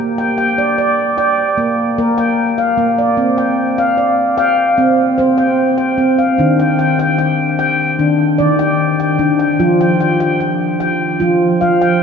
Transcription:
0.00 0.38 A#3 medium
0.00 0.17 G5 medium
0.18 0.37 G5 medium
0.38 0.99 G5 medium
0.58 0.77 D5 medium
0.78 1.17 D5 medium
1.18 1.58 D5 medium
1.18 1.79 G5 medium
1.58 1.97 A#3 medium
1.98 2.64 A#3 medium
1.98 2.59 A#4 medium
2.18 2.58 G5 medium
2.58 3.18 F5 medium
2.78 3.18 A#3 medium
2.98 3.39 D5 medium
3.17 3.58 C4 medium
3.38 3.98 G5 medium
3.78 4.19 F5 medium
3.97 4.59 D5 medium
4.38 4.78 F5 medium
4.38 4.99 G5 medium
4.78 5.18 C4 medium
5.18 5.85 C4 medium
5.18 5.79 C5 medium
5.38 5.40 G5 medium
5.78 6.38 G5 medium
5.98 6.38 C4 medium
6.19 6.59 F5 medium
6.38 7.71 D#3 medium
6.38 6.79 D4 medium
6.59 6.78 G5 medium
6.79 6.98 G5 medium
6.99 7.17 G5 medium
7.18 7.58 G5 medium
7.59 7.61 G5 medium
7.99 8.32 D#3 medium
7.99 8.39 D4 medium
8.38 9.06 D#3 medium
8.38 8.99 D5 medium
8.59 8.61 G5 medium
9.00 9.38 G5 medium
9.19 9.52 D#3 medium
9.19 9.60 D4 medium
9.39 9.80 G5 medium
9.60 10.92 F3 medium
9.60 10.00 F4 medium
9.81 9.99 G5 medium
10.01 10.19 G5 medium
10.20 10.39 G5 medium
10.40 10.79 G5 medium
10.80 10.82 G5 medium
11.20 11.54 F3 medium
11.20 11.61 F4 medium
11.61 12.03 F3 medium
11.61 12.03 F5 medium
11.81 11.83 G5 medium

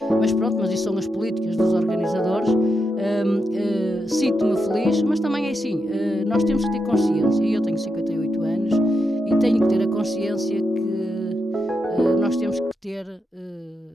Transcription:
0.00 0.12 G#4 medium
0.00 0.12 B4 medium
0.00 0.10 C#5 medium
0.00 0.13 E5 medium
0.00 0.13 G#5 medium
0.00 0.24 A5 medium
0.10 0.87 A3 medium
0.10 0.87 E4 medium
0.10 0.87 F#4 medium
0.10 0.87 C#5 medium
1.58 1.97 A3 medium
1.58 1.97 E4 medium
1.58 1.97 F#4 medium
1.58 1.89 C#5 medium
1.88 2.03 G#4 medium
1.88 2.03 E5 medium
2.03 2.18 B4 medium
2.03 2.18 G#5 medium
2.18 2.33 A4 medium
2.18 2.33 F#5 medium
2.33 2.62 G#4 medium
2.33 2.62 E5 medium
2.47 3.24 A3 medium
2.47 3.24 E4 medium
2.47 3.24 F#4 medium
2.47 3.25 B4 medium
4.11 4.26 D#4 soft
4.11 4.26 B4 medium
4.26 4.41 E4 medium
4.26 4.40 C#5 medium
4.41 4.56 F#4 medium
4.41 4.55 D#5 medium
4.56 4.70 G#4 medium
4.56 4.70 E5 medium
4.71 4.99 A4 medium
4.71 4.99 F#5 medium
4.85 5.62 G#3 medium
4.85 5.62 D#4 medium
4.85 5.62 E4 medium
4.85 5.62 B4 medium
6.34 6.72 G#3 medium
6.34 6.72 D#4 medium
6.34 6.73 E4 medium
6.34 6.73 B4 medium
6.34 6.62 B5 medium
6.64 6.92 G#5 medium
6.93 7.12 G#3 medium
6.93 7.13 D#4 medium
6.93 7.13 E4 medium
6.93 7.13 F#4 medium
6.93 7.21 F#5 medium
7.22 7.99 A3 medium
7.22 7.99 C#4 medium
7.22 8.00 E4 medium
7.22 8.00 C#5 medium
8.71 9.10 A3 medium
8.71 9.10 C#4 medium
8.71 9.10 E4 medium
8.71 9.10 D#5 medium
9.31 9.50 A3 medium
9.31 9.50 C#4 medium
9.31 9.51 E4 medium
9.31 9.51 D#5 medium
9.60 10.37 A3 medium
9.60 10.37 E4 medium
9.60 10.37 F#4 medium
9.60 10.38 C#5 medium
11.54 11.69 G#4 medium
11.54 11.68 E5 medium
11.69 11.83 B4 medium
11.69 11.83 G#5 medium
11.84 12.12 A4 medium
11.84 12.12 F#5 medium
11.98 12.71 B3 medium
11.98 12.71 E4 medium
11.98 12.71 G#4 medium
11.98 12.05 B4 medium
12.06 12.71 C#5 medium

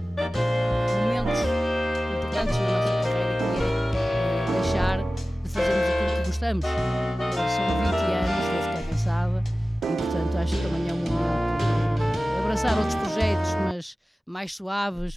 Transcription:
0.00 0.30 F2 medium
0.18 0.26 A#3 medium
0.18 0.26 D#4 medium
0.18 0.25 G4 medium
0.18 0.25 D5 medium
0.34 1.37 A#1 loud
0.34 1.22 G#3 medium
0.34 1.22 D4 medium
0.34 1.22 F4 medium
0.34 1.21 C5 loud
0.34 snare soft
0.34 open hi-hat medium
0.71 kick medium
0.88 closed hi-hat medium
1.24 1.39 G3 medium
1.24 1.40 A#3 medium
1.24 1.42 C4 medium
1.24 1.40 D4 medium
1.24 1.40 D#4 medium
1.24 1.40 F4 medium
1.24 1.42 F4 medium
1.24 1.42 G#4 medium
1.24 1.42 D5 medium
1.41 2.45 D#2 medium
1.41 2.33 A#3 medium
1.41 2.32 D#4 medium
1.41 2.32 G4 medium
1.41 2.33 C5 loud
1.41 open hi-hat soft
1.95 closed hi-hat medium
2.32 2.39 A#3 medium
2.32 2.39 D4 medium
2.32 2.39 G4 medium
2.32 2.39 D#5 medium
2.32 snare soft
2.32 open hi-hat soft
2.46 3.52 A#1 medium
2.46 2.50 D5 medium
2.46 open hi-hat soft
2.51 3.03 A#3 medium
2.51 3.03 G4 medium
2.51 3.03 D5 medium
2.51 3.03 D#5 loud
2.67 snare soft
2.85 snare soft
3.02 3.53 A#3 medium
3.02 3.53 D#4 medium
3.02 3.53 G4 medium
3.02 3.53 C5 medium
3.02 closed hi-hat medium
3.39 3.55 G3 medium
3.39 3.55 A#3 medium
3.39 3.55 C#4 medium
3.39 3.55 E4 medium
3.39 3.55 A4 medium
3.39 open hi-hat soft
3.56 4.06 A1 medium
3.56 3.94 G3 medium
3.56 3.94 C#4 medium
3.56 3.93 E4 medium
3.56 3.94 A#4 medium
3.56 open hi-hat soft
3.93 5.13 A#3 medium
3.93 5.13 E4 medium
3.93 5.14 G4 medium
3.93 5.13 C#5 medium
3.93 kick medium
3.93 crash medium
4.11 4.60 A#1 medium
4.47 5.14 G3 medium
4.47 5.14 A#3 medium
4.47 5.14 C#4 medium
4.47 5.14 E4 medium
4.47 5.14 A4 medium
4.47 open hi-hat soft
4.63 5.67 E1 medium
4.63 open hi-hat soft
5.17 closed hi-hat medium
5.54 6.21 A3 loud
5.54 6.21 E4 loud
5.54 6.21 F4 loud
5.54 6.22 C5 loud
5.54 open hi-hat soft
5.70 6.74 D2 medium
5.70 open hi-hat soft
5.89 snare soft
6.07 snare soft
6.24 closed hi-hat medium
6.61 7.12 C4 medium
6.61 7.12 F#4 medium
6.61 7.12 A4 medium
6.61 7.12 D#5 medium
6.61 open hi-hat soft
6.77 7.64 B1 loud
6.77 open hi-hat soft
7.19 7.32 C4 medium
7.19 7.32 F#4 medium
7.19 7.32 A4 medium
7.19 7.32 D#5 loud
7.31 closed hi-hat medium
7.36 7.87 D#4 medium
7.36 7.87 A4 medium
7.36 7.87 C5 medium
7.36 7.87 F5 loud
7.68 7.83 C#2 medium
7.68 8.35 G3 medium
7.68 8.35 A#3 medium
7.68 8.35 D4 medium
7.68 8.35 E4 medium
7.68 8.35 A#4 medium
7.68 open hi-hat soft
7.84 8.87 E2 medium
7.84 open hi-hat soft
7.90 8.22 D4 medium
7.90 8.22 G4 medium
7.90 8.22 A#4 medium
7.90 8.22 E5 medium
8.22 kick medium
8.22 crash medium
8.26 8.78 D4 medium
8.26 8.78 G4 medium
8.26 8.78 A#4 medium
8.26 8.78 F5 medium
8.38 8.71 G3 medium
8.38 8.71 A#3 soft
8.38 8.71 D4 soft
8.38 8.71 E4 soft
8.38 8.72 A#4 medium
8.75 open hi-hat soft
8.91 9.78 A1 medium
8.91 open hi-hat soft
9.45 closed hi-hat medium
9.82 9.97 F3 medium
9.82 9.97 C4 medium
9.82 9.97 D4 medium
9.82 9.97 E4 medium
9.82 9.98 G4 medium
9.82 muted upright bass stroke soft
9.82 open hi-hat soft
9.98 10.51 D2 medium
9.98 12.11 D3 medium
9.98 12.11 F3 medium
9.98 10.82 F3 medium
9.98 12.11 C4 medium
9.98 10.83 C4 soft
9.98 12.11 D4 medium
9.98 10.83 D4 medium
9.98 10.83 E4 soft
9.98 10.83 A4 medium
9.98 ride medium
10.52 11.05 C2 medium
10.52 snare medium
10.52 hi-hat pedal medium
10.52 ride medium
10.89 ride soft
11.06 11.58 A#1 medium
11.06 11.94 F4 medium
11.06 ride medium
11.59 12.12 A1 loud
11.59 snare medium
11.59 hi-hat pedal medium
11.59 ride medium
11.96 12.18 A4 medium
11.96 ride soft
12.13 12.66 C2 medium
12.13 13.20 C3 medium
12.13 13.20 G3 medium
12.13 13.20 A#3 medium
12.13 13.20 D#4 medium
12.13 12.52 A#4 medium
12.13 ride medium
12.53 12.73 A4 medium
12.67 13.02 D#2 medium
12.67 snare medium
12.67 hi-hat pedal medium
12.67 ride medium
12.71 13.09 G4 medium
13.04 13.71 D#4 medium
13.04 muted upright bass stroke soft
13.04 ride soft
13.20 13.71 F2 medium
13.20 13.71 D#3 medium
13.20 13.71 F#3 medium
13.20 13.71 A3 medium
13.20 13.71 F4 medium
13.20 ride medium

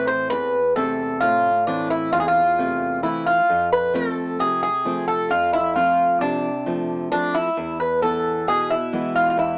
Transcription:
0.00 0.29 A2 medium
0.00 0.59 E3 soft
0.00 0.59 A3 soft
0.00 0.59 C4 soft
0.07 0.29 C5 medium
0.30 1.19 E2 medium
0.30 0.73 B4 medium
0.76 1.49 C3 soft
0.76 1.49 A3 soft
0.76 1.50 C4 medium
0.76 1.18 A4 medium
1.20 2.10 A2 medium
1.20 1.63 F4 medium
1.67 2.40 E3 soft
1.67 2.40 A3 soft
1.67 2.41 C4 soft
1.67 1.90 D4 medium
1.90 2.11 E4 medium
2.12 3.01 E2 medium
2.12 2.19 F4 medium
2.20 2.27 G#4 medium
2.28 3.00 F4 medium
2.58 3.31 C3 soft
2.58 3.02 A3 soft
2.58 3.03 C4 soft
3.03 3.40 E3 soft
3.03 3.40 A3 soft
3.03 3.40 C4 soft
3.03 3.26 E4 medium
3.26 3.69 F4 medium
3.49 4.37 F2 medium
3.73 3.93 B4 medium
3.94 4.67 F3 soft
3.94 4.67 A3 soft
3.94 4.67 C4 soft
3.94 4.37 A4 medium
4.39 5.27 C3 medium
4.39 4.61 G#4 medium
4.63 5.07 G#4 medium
4.85 5.58 F3 soft
4.85 5.58 A3 soft
4.85 5.58 C4 soft
5.08 5.29 A4 medium
5.30 6.18 F2 medium
5.30 5.52 F4 medium
5.53 5.74 E4 medium
5.75 6.48 F3 soft
5.75 6.48 A3 soft
5.75 6.49 C4 soft
5.75 6.18 F4 medium
6.21 7.09 C3 medium
6.21 7.11 D4 medium
6.66 7.10 F3 soft
6.66 7.11 A3 soft
6.66 7.11 C4 soft
7.12 7.48 F3 soft
7.12 7.48 A3 soft
7.12 7.48 C4 soft
7.12 7.35 D4 medium
7.35 7.77 E4 medium
7.57 8.45 E2 medium
7.80 8.01 B4 medium
8.02 8.74 E3 soft
8.02 8.75 B3 soft
8.02 8.48 A4 medium
8.47 9.35 B2 medium
8.47 8.71 G#4 medium
8.70 9.15 E4 medium
8.93 9.57 E3 soft
8.93 9.57 G#3 soft
8.93 9.57 B3 soft
9.15 9.29 F4 medium
9.30 9.37 F4 soft
9.37 9.57 E2 medium
9.37 9.57 E4 medium

